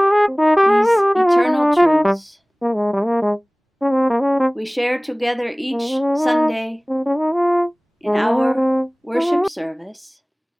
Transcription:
Already playing: G4
0.11 G#4
0.28 C4
0.38 D#4
0.57 G4
0.69 G#4
0.85 A#4
0.99 G4
1.15 F#4
1.27 F4
1.44 D#4
1.57 D4
1.77 F4
1.86 D#4
2.05 G3
2.62 A#3
2.75 G#3
2.93 G3
3.05 A#3
3.22 G#3
3.82 C#4
3.91 C4
4.10 A#3
4.21 C#4
4.40 C4
5.72 A#3
5.89 C4
6.00 C#4
6.19 D#4
6.89 C4
7.06 C#4
7.18 D#4
7.34 F4
8.06 G#3
8.24 A#3
8.37 C4
8.55 C4
9.15 E4
9.26 F4
9.43 G4

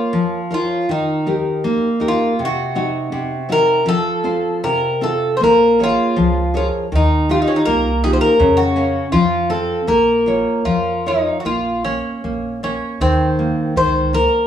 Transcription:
Already playing: A#3 F4 A#4 C5 C#5
0.13 F3
0.51 F4 A#4 C5 C#5
0.89 D#3 D#4
1.26 D#4 G4 A#4
1.64 A#3
2.00 D#4 G4 A#4
2.08 F4
2.39 C3
2.45 F#4
2.75 C4 D#4 F#4
3.12 C3
3.49 C4 D#4 F#4 A#4
3.86 F3 A4
4.24 C4 F4 C5
4.63 C3 A#4
5.01 C4 F4 A4
5.37 A#3 C5
5.42 A#1 A#4
5.79 G#4 A#4 C#5
5.83 F4
6.16 C#2 F3
6.54 F4 G#4 A#4 C#5
6.92 D#2 D#3 D#4
7.29 D#4 F4 G4
7.42 D#4
7.48 C#4
7.56 D#4
7.66 C2 A#3 A#4
8.04 D#4 F4 G4 G#4
8.13 C5
8.21 A#4
8.40 F2 C#3
8.57 F#4
8.76 C#4 A#4 F5
9.12 F2 F3 F4
9.50 C4 F4 A4
9.87 A#1 A#3 A#4
10.26 F4 A#4 C#5
10.65 F2 F3 F4
11.06 D#4 F4 A#4 C#5
11.40 F#4
11.45 A#1 A#3 F4
11.85 A#3 C#4
12.24 A#1 A#3
12.63 A#3 C#4
13.00 D#2 D#3 C4
13.39 A#3
13.76 C#2 D#3 C5
14.13 A#3 A#4

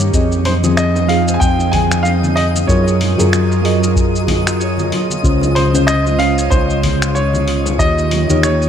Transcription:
Already playing: D#3 A#3 C#4 D#4 G4 A#4 C#5 D#5 F5
0.00 shaker
0.13 F2 F3 C4 D#4 G#4 D#5 D#6, kick, shaker
0.32 shaker
0.45 C5, open hi-hat, high bongo, low conga
0.63 F3 C4 G#4 D#5, high conga, shaker
0.77 D#5, finger snap, shaker
0.95 D#4, high bongo, shaker
1.08 F3 C4 G#4 F5, open hi-hat
1.12 F5
1.28 C5, shaker
1.34 G#5
1.40 F2 G5, kick, shaker
1.59 high bongo, shaker
1.72 G#5, kick, open hi-hat, high conga
1.91 D#4, finger snap, shaker
2.03 D#5 F5, high bongo, shaker
2.23 high conga, shaker
2.36 D#4 D#5, open hi-hat
2.55 high conga, shaker
2.67 F#2 F#3 F4 G#4 A#4 C#5, kick, high bongo, shaker
2.88 shaker
3.00 open hi-hat, low conga
3.17 F#2 F#3 F4 G#4 A#4, high bongo, high conga, shaker
3.33 finger snap, shaker
3.51 F4, shaker
3.62 F#3 F4 G#4 D#5, open hi-hat
3.83 A#4, high bongo, shaker
3.96 kick, shaker
4.15 shaker
4.27 kick, open hi-hat, high bongo, high conga
4.47 F4, finger snap, shaker
4.60 C#5, shaker
4.78 high conga, shaker
4.92 F4, open hi-hat, high bongo, low conga
5.10 high conga, shaker
5.23 C#2 C#3 G#3 C#4 F4 C5, kick, shaker
5.41 high bongo, shaker
5.55 C5, open hi-hat, low conga
5.73 C#3 C#4 F4 C5, high conga, shaker
5.87 D#5, finger snap, shaker
6.06 F4, high bongo, shaker
6.17 C#3 C#4 F4 F5, open hi-hat
6.21 D#5
6.38 C#5, shaker
6.50 C#2 C5, kick, high bongo, shaker
6.70 shaker
6.83 kick, open hi-hat, high conga
7.02 F4, finger snap, shaker
7.15 C#5 F5, high bongo, shaker
7.33 high conga, shaker
7.47 F4, open hi-hat
7.66 high bongo, high conga, shaker
7.78 D#2 D#3 A#3 D#4 G4 C#5 D#5, kick, shaker
7.98 shaker
8.11 open hi-hat, low conga
8.29 D#2 D#3 D#4 G4 A#4 C#5, high bongo, high conga, shaker
8.43 C#5, finger snap, shaker
8.61 D#4, shaker

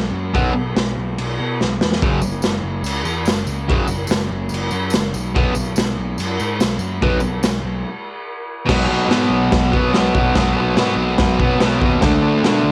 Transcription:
Already playing: B1
0.11 F#2
0.34 B1 B2 F#3 B3, kick, crash
0.53 B1
0.75 B1, snare, crash
0.97 B1
1.18 B1, crash
1.40 B2
1.61 B1, snare
1.81 E2, snare
1.92 snare
2.02 F#1 F#2 C#3 F#3, kick, crash
2.22 F#1, tambourine
2.42 F#1, snare, tambourine, crash
2.63 F#1
2.82 C#2, tambourine, crash
3.04 E2, tambourine
3.25 F#1, snare, tambourine, crash
3.46 C#2, tambourine
3.68 F#1 F#2 C#3 F#3, kick, crash
3.87 F#1, tambourine
4.07 F#1, snare, tambourine
4.11 crash
4.30 F#1
4.49 F#1, tambourine
4.54 crash
4.71 F#2, tambourine
4.90 F#1, snare, tambourine, crash
5.14 B1, tambourine
5.34 B1 B2 F#3 B3, kick, crash
5.55 B1, tambourine
5.76 B1, snare, tambourine, crash
5.97 B1
6.18 F#2, tambourine, crash
6.40 G#2, tambourine
6.59 B1, snare, tambourine, crash
6.78 F#2, tambourine
7.02 B1 B2 F#3 B3, kick, crash
7.20 B1, tambourine
7.41 B1, snare, tambourine, crash
7.63 B1
8.66 B1 B2 F#3, kick, snare, crash
8.72 B3
8.87 B1 B3
8.92 F#3
9.08 G#2 B2 F#3, snare, crash
9.12 B3
9.30 B1
9.51 B1, kick, snare, crash
9.72 B2 B3, kick
9.77 F#3
9.92 B1 B2 F#3, snare, crash
9.98 B3
10.14 B1 B3, kick
10.19 F#3
10.35 B1 B2 F#3, kick, snare, crash
10.40 B3
10.54 B1 B3
10.61 F#3
10.76 G#2 B2 F#3, snare, crash
10.81 B3
10.95 B1
11.18 B1, kick, snare, crash
11.39 B2 B3, kick
11.44 F#3
11.58 B1 B2, snare, crash
11.64 F#3 B3
11.80 D#2 B3, kick
11.86 F#3
12.01 D2 D3 A3, kick, snare, crash
12.05 D4
12.21 D2 D4
12.28 A3
12.42 B2 D3, snare, crash
12.47 A3 D4
12.63 D2

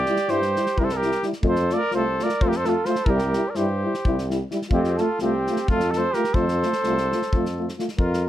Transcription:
Already playing: G4 D5
0.06 G3 E4, snare
0.16 snare
0.28 G2 G3 E4 G4 C5, snare
0.42 snare
0.56 G3 E4, snare
0.66 snare
0.78 C2 G3 E4 G4 A#4, kick
0.84 A4 C5
0.89 snare
0.93 G4 A#4
1.02 G3 E4, snare
1.12 snare
1.23 G3 E4, snare
1.33 snare
1.42 F2 A3 F4, kick
1.48 A4 C5
1.56 snare
1.70 A3 F4 D5, snare
1.78 A#4
1.91 C2 A3 F4 C5, snare
1.97 A4
2.20 A3 F4 D5, snare
2.24 A#4
2.29 snare
2.41 F2 A3 F4 A4 C5, kick
2.48 G4 A#4
2.52 snare
2.56 A4 C5
2.65 A3 F4 A4, snare
2.70 F4
2.85 A3 F4 C5, snare
2.91 A4
2.95 snare
3.06 C2 G3 E4 A#4, kick
3.10 G4
3.19 snare
3.33 G3 E4, snare
3.49 A#4 D5
3.55 G2 G3 E4 G4 C5, snare
3.84 G3 E4
3.94 snare
4.05 C2 G3 E4, kick
4.18 snare
4.30 G3 E4, snare
4.51 G3 E4, snare
4.62 snare
4.70 F2 A3 C4 F4, kick
4.74 G4
4.84 snare
4.97 A3 F4 A4, snare
5.02 F4
5.19 C2 A3 C4 F4 G4, snare
5.47 A3 F4, snare
5.56 snare
5.68 F2 A3 F4 A4, kick
5.80 snare
5.91 F4 A4, snare
5.96 A3 C5
6.12 A3 F4 G4 A#4, snare
6.24 snare
6.33 F2 A3 F4 A4 C5, kick
6.48 snare
6.62 A3 F4, snare
6.73 snare
6.83 C2 A3 F4, snare
6.98 snare
7.12 A3 F4, snare
7.22 snare
7.32 F2 A3 F4, kick
7.46 snare
7.58 A3 F4
7.69 snare
7.78 A3 F4, snare
7.88 snare
7.98 F2 F4 A#4, kick
8.14 snare
8.25 F4

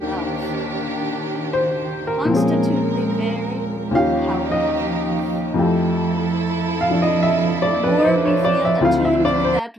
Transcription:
Already playing: D#2 D#3 D4 F4 G4 A#4 C5
1.53 C5
2.07 A#4
2.25 A#2 F3 G#3 A#4
2.31 C4 C#4
2.36 G#4
3.90 D#2 D#3 F3 C#4 D#4 G4
3.95 F4 G4 F5
4.52 D#5
5.54 F2 F3 A3 E4 A4
5.59 G4
6.81 F5
6.90 F3 D4 E4
7.02 D#5
7.23 E5
7.62 D5
7.84 B4
8.05 C5
8.25 C#5
8.45 D5
8.65 E5
8.78 D2 D3 C4 D4 E4 C5
8.82 F4 F5
9.05 E5
9.25 D5
9.44 C5

